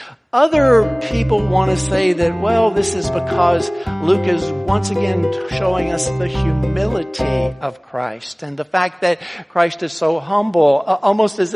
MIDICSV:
0, 0, Header, 1, 3, 480
1, 0, Start_track
1, 0, Key_signature, -3, "minor"
1, 0, Tempo, 555042
1, 466, Time_signature, 6, 3, 24, 8
1, 8390, End_track
2, 0, Start_track
2, 0, Title_t, "Nylon-string guitar"
2, 0, Program_c, 0, 24
2, 477, Note_on_c, 0, 48, 44
2, 704, Note_on_c, 0, 62, 35
2, 709, Note_on_c, 0, 63, 35
2, 712, Note_on_c, 0, 72, 42
2, 942, Note_off_c, 0, 48, 0
2, 945, Note_off_c, 0, 62, 0
2, 946, Note_off_c, 0, 63, 0
2, 950, Note_off_c, 0, 72, 0
2, 955, Note_on_c, 0, 62, 36
2, 957, Note_on_c, 0, 63, 33
2, 960, Note_on_c, 0, 72, 43
2, 1192, Note_on_c, 0, 55, 48
2, 1340, Note_off_c, 0, 62, 0
2, 1340, Note_off_c, 0, 63, 0
2, 1343, Note_off_c, 0, 72, 0
2, 1432, Note_on_c, 0, 62, 37
2, 1438, Note_on_c, 0, 63, 33
2, 1444, Note_on_c, 0, 72, 41
2, 1659, Note_off_c, 0, 55, 0
2, 1660, Note_off_c, 0, 62, 0
2, 1662, Note_off_c, 0, 63, 0
2, 1666, Note_off_c, 0, 72, 0
2, 1670, Note_on_c, 0, 62, 37
2, 1673, Note_on_c, 0, 63, 36
2, 1677, Note_on_c, 0, 72, 40
2, 1862, Note_off_c, 0, 62, 0
2, 1863, Note_off_c, 0, 63, 0
2, 1866, Note_off_c, 0, 72, 0
2, 1907, Note_on_c, 0, 53, 51
2, 2155, Note_on_c, 0, 65, 41
2, 2156, Note_on_c, 0, 67, 37
2, 2159, Note_on_c, 0, 68, 45
2, 2373, Note_off_c, 0, 53, 0
2, 2376, Note_off_c, 0, 65, 0
2, 2381, Note_off_c, 0, 67, 0
2, 2383, Note_off_c, 0, 68, 0
2, 2386, Note_on_c, 0, 65, 36
2, 2391, Note_on_c, 0, 67, 34
2, 2395, Note_on_c, 0, 68, 44
2, 2630, Note_on_c, 0, 48, 53
2, 2770, Note_off_c, 0, 65, 0
2, 2774, Note_off_c, 0, 67, 0
2, 2775, Note_off_c, 0, 68, 0
2, 2861, Note_on_c, 0, 65, 46
2, 2866, Note_on_c, 0, 67, 43
2, 2868, Note_on_c, 0, 68, 42
2, 3092, Note_off_c, 0, 65, 0
2, 3093, Note_off_c, 0, 48, 0
2, 3098, Note_off_c, 0, 67, 0
2, 3103, Note_off_c, 0, 68, 0
2, 3103, Note_on_c, 0, 65, 36
2, 3109, Note_on_c, 0, 67, 34
2, 3113, Note_on_c, 0, 68, 39
2, 3294, Note_off_c, 0, 65, 0
2, 3298, Note_off_c, 0, 67, 0
2, 3300, Note_off_c, 0, 68, 0
2, 3341, Note_on_c, 0, 55, 57
2, 3578, Note_on_c, 0, 65, 43
2, 3582, Note_on_c, 0, 67, 35
2, 3587, Note_on_c, 0, 72, 50
2, 3805, Note_off_c, 0, 55, 0
2, 3806, Note_off_c, 0, 65, 0
2, 3809, Note_off_c, 0, 67, 0
2, 3812, Note_off_c, 0, 72, 0
2, 3816, Note_on_c, 0, 65, 41
2, 3820, Note_on_c, 0, 67, 34
2, 3822, Note_on_c, 0, 72, 46
2, 4008, Note_off_c, 0, 65, 0
2, 4009, Note_off_c, 0, 67, 0
2, 4011, Note_off_c, 0, 72, 0
2, 4048, Note_on_c, 0, 55, 56
2, 4281, Note_on_c, 0, 65, 45
2, 4281, Note_on_c, 0, 67, 36
2, 4286, Note_on_c, 0, 71, 53
2, 4508, Note_off_c, 0, 65, 0
2, 4511, Note_off_c, 0, 67, 0
2, 4516, Note_off_c, 0, 55, 0
2, 4516, Note_off_c, 0, 71, 0
2, 4518, Note_on_c, 0, 65, 33
2, 4522, Note_on_c, 0, 67, 36
2, 4526, Note_on_c, 0, 71, 40
2, 4716, Note_off_c, 0, 65, 0
2, 4718, Note_off_c, 0, 67, 0
2, 4721, Note_off_c, 0, 71, 0
2, 4771, Note_on_c, 0, 48, 50
2, 5002, Note_on_c, 0, 63, 41
2, 5005, Note_on_c, 0, 67, 39
2, 5009, Note_on_c, 0, 72, 47
2, 5227, Note_off_c, 0, 63, 0
2, 5231, Note_off_c, 0, 67, 0
2, 5237, Note_off_c, 0, 72, 0
2, 5237, Note_on_c, 0, 63, 35
2, 5239, Note_off_c, 0, 48, 0
2, 5242, Note_on_c, 0, 67, 39
2, 5248, Note_on_c, 0, 72, 44
2, 5493, Note_on_c, 0, 55, 55
2, 5632, Note_off_c, 0, 63, 0
2, 5634, Note_off_c, 0, 67, 0
2, 5638, Note_off_c, 0, 72, 0
2, 5730, Note_on_c, 0, 63, 43
2, 5734, Note_on_c, 0, 67, 37
2, 5736, Note_on_c, 0, 72, 44
2, 5958, Note_off_c, 0, 63, 0
2, 5961, Note_off_c, 0, 67, 0
2, 5961, Note_off_c, 0, 72, 0
2, 5964, Note_off_c, 0, 55, 0
2, 5966, Note_on_c, 0, 63, 36
2, 5973, Note_on_c, 0, 67, 31
2, 5977, Note_on_c, 0, 72, 39
2, 6166, Note_off_c, 0, 63, 0
2, 6168, Note_off_c, 0, 67, 0
2, 6168, Note_off_c, 0, 72, 0
2, 6214, Note_on_c, 0, 48, 45
2, 6219, Note_on_c, 0, 55, 37
2, 6224, Note_on_c, 0, 60, 49
2, 6226, Note_on_c, 0, 67, 41
2, 6229, Note_on_c, 0, 75, 43
2, 6232, Note_on_c, 0, 72, 56
2, 6442, Note_off_c, 0, 48, 0
2, 6446, Note_off_c, 0, 55, 0
2, 6447, Note_off_c, 0, 60, 0
2, 6449, Note_off_c, 0, 67, 0
2, 6450, Note_off_c, 0, 75, 0
2, 6452, Note_off_c, 0, 72, 0
2, 8390, End_track
3, 0, Start_track
3, 0, Title_t, "Upright bass"
3, 0, Program_c, 1, 32
3, 464, Note_on_c, 1, 36, 64
3, 779, Note_off_c, 1, 36, 0
3, 956, Note_on_c, 1, 36, 67
3, 1111, Note_off_c, 1, 36, 0
3, 1195, Note_on_c, 1, 36, 73
3, 1662, Note_off_c, 1, 36, 0
3, 1912, Note_on_c, 1, 41, 75
3, 2223, Note_off_c, 1, 41, 0
3, 2390, Note_on_c, 1, 41, 65
3, 2545, Note_off_c, 1, 41, 0
3, 2624, Note_on_c, 1, 41, 79
3, 3091, Note_off_c, 1, 41, 0
3, 3343, Note_on_c, 1, 43, 78
3, 3653, Note_off_c, 1, 43, 0
3, 3807, Note_on_c, 1, 43, 64
3, 3966, Note_off_c, 1, 43, 0
3, 4046, Note_on_c, 1, 43, 81
3, 4515, Note_off_c, 1, 43, 0
3, 4764, Note_on_c, 1, 36, 78
3, 5081, Note_off_c, 1, 36, 0
3, 5238, Note_on_c, 1, 36, 62
3, 5400, Note_off_c, 1, 36, 0
3, 5484, Note_on_c, 1, 36, 83
3, 5959, Note_off_c, 1, 36, 0
3, 6220, Note_on_c, 1, 36, 66
3, 6446, Note_off_c, 1, 36, 0
3, 8390, End_track
0, 0, End_of_file